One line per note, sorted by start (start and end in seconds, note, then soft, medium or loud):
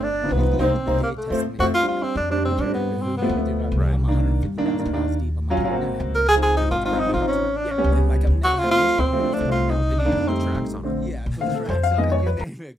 0.00 0.28 G1 medium
0.00 0.34 D4 medium
0.00 0.33 D5 medium
0.23 0.33 F3 medium
0.23 0.34 B3 medium
0.23 0.34 D#4 medium
0.31 0.57 C2 medium
0.31 0.62 B3 medium
0.31 0.59 B4 medium
0.38 0.48 F3 medium
0.38 0.48 B3 medium
0.38 0.48 D#4 medium
0.52 0.59 F3 medium
0.52 0.59 B3 medium
0.52 0.58 D#4 medium
0.59 0.70 C2 medium
0.59 0.69 A#3 loud
0.59 0.68 C4 loud
0.59 1.03 C4 medium
0.59 0.69 D#4 loud
0.59 0.69 C5 medium
0.87 0.98 C2 medium
0.87 0.97 A#3 medium
0.87 0.97 C4 medium
0.87 0.97 D#4 medium
0.87 0.97 C5 medium
1.04 1.10 A#3 medium
1.18 1.44 A3 medium
1.30 1.41 F2 medium
1.30 1.40 F3 medium
1.30 1.40 A3 medium
1.30 1.40 C4 medium
1.30 1.41 C5 loud
1.59 1.70 F2 medium
1.59 1.68 F3 medium
1.59 1.68 A3 medium
1.59 1.68 C4 medium
1.59 1.66 F#4 medium
1.59 1.69 C5 medium
1.75 1.87 F4 loud
1.80 2.15 G3 medium
1.80 2.15 C4 medium
1.80 2.16 D4 medium
1.88 2.05 F4 medium
2.03 2.17 C4 loud
2.16 2.56 F2 loud
2.16 2.30 D4 medium
2.30 2.35 G3 medium
2.30 2.35 C4 medium
2.30 2.35 D4 medium
2.30 2.44 D4 medium
2.37 2.47 G3 medium
2.37 2.47 C4 medium
2.37 2.47 D4 medium
2.45 2.62 C4 medium
2.51 2.61 G3 medium
2.51 2.61 C4 medium
2.51 2.62 D4 medium
2.58 3.24 G2 loud
2.58 2.74 D4 medium
2.65 2.87 G3 medium
2.65 2.87 C4 medium
2.65 2.87 D4 medium
2.74 3.04 B3 medium
3.02 3.16 C4 medium
3.18 3.43 B3 medium
3.22 3.32 F3 medium
3.22 3.33 A3 medium
3.22 3.33 B3 loud
3.29 3.69 D2 loud
3.36 3.76 F3 medium
3.36 3.77 A3 medium
3.36 3.77 B3 medium
3.72 4.38 C2 loud
4.08 4.43 D#3 medium
4.08 4.43 A#3 medium
4.08 4.43 D4 loud
4.43 4.83 G2 medium
4.57 4.63 D#3 medium
4.57 4.63 A#3 medium
4.57 4.63 D4 loud
4.65 4.75 D#3 medium
4.65 4.75 A#3 medium
4.65 4.75 D4 loud
4.79 4.89 D#3 medium
4.79 4.89 A#3 medium
4.79 4.89 D4 medium
4.85 5.52 D#2 loud
4.93 5.15 D#3 medium
4.93 5.15 A#3 medium
4.93 5.15 D4 loud
5.50 5.60 F#3 loud
5.50 5.60 C#4 loud
5.50 5.61 F4 loud
5.57 5.97 G#1 medium
5.64 5.71 F#3 medium
5.64 5.72 C#4 medium
5.64 5.72 F4 loud
5.71 6.17 A#3 medium
5.71 6.17 C4 medium
5.71 6.17 F#4 medium
6.00 6.66 C#2 loud
6.15 6.28 A#4 loud
6.29 6.35 G#4 loud
6.35 6.70 F3 medium
6.35 6.71 C4 medium
6.35 6.71 D#4 medium
6.43 6.56 G#4 loud
6.57 6.70 D#4 loud
6.71 7.11 G#1 loud
6.71 6.85 F4 medium
6.85 6.90 F3 medium
6.85 6.90 C4 medium
6.85 6.91 D#4 medium
6.85 7.01 F4 loud
6.92 7.02 F3 medium
6.92 7.03 C4 medium
6.92 7.03 D#4 medium
7.00 7.13 D#4 medium
7.06 7.17 F3 medium
7.06 7.17 C4 medium
7.06 7.17 D#4 medium
7.14 7.79 A1 medium
7.14 7.27 F4 medium
7.21 7.42 F3 medium
7.21 7.43 C4 medium
7.21 7.43 D#4 medium
7.28 7.58 C#4 medium
7.57 7.73 D4 medium
7.71 7.99 C#4 medium
7.78 7.88 G3 medium
7.78 7.88 B3 medium
7.78 7.88 C#4 loud
7.84 8.24 C#2 loud
7.92 8.32 G3 medium
7.92 8.32 B3 medium
7.92 8.32 C#4 medium
8.27 8.93 D2 loud
8.44 8.60 F#4 loud
8.58 8.71 F4 loud
8.63 8.98 F3 medium
8.63 8.98 A3 medium
8.63 8.98 C4 medium
8.71 9.01 F4 loud
8.98 9.38 D2 medium
8.98 9.35 C4 loud
9.13 9.18 F3 medium
9.13 9.18 A3 medium
9.13 9.18 C4 medium
9.19 9.30 F3 medium
9.19 9.30 A3 medium
9.19 9.30 D4 medium
9.33 9.44 F3 medium
9.33 9.44 A3 medium
9.33 9.45 C4 medium
9.33 9.51 D4 medium
9.41 10.07 C2 loud
9.48 9.70 F3 medium
9.48 9.70 A3 medium
9.48 9.70 C4 medium
9.48 9.72 F4 medium
9.70 10.01 D#4 loud
9.99 10.29 D4 loud
10.05 10.15 D#3 medium
10.05 10.15 A#3 medium
10.05 10.16 D4 loud
10.12 10.52 F2 loud
10.19 10.27 D#3 medium
10.19 10.27 A#3 medium
10.19 10.27 D4 medium
10.26 10.72 G3 medium
10.26 10.72 A3 medium
10.26 10.70 C4 medium
10.26 10.73 D#4 medium
10.55 11.21 A#1 medium
10.83 11.02 D3 medium
10.83 11.03 A3 medium
10.83 11.03 C4 medium
11.26 11.66 A#2 loud
11.40 11.53 D3 soft
11.40 11.53 A3 soft
11.40 11.54 C4 medium
11.40 11.55 F5 medium
11.55 11.69 A4 medium
11.69 12.35 F2 loud
11.69 11.83 C5 medium
11.83 11.97 F5 loud
11.97 12.16 D#3 medium
11.97 12.17 G#3 medium
11.97 12.17 B3 medium
11.97 12.12 D#5 medium
12.12 12.26 C#5 medium
12.27 12.40 B4 medium
12.39 12.44 E2 loud
12.39 12.44 A#4 medium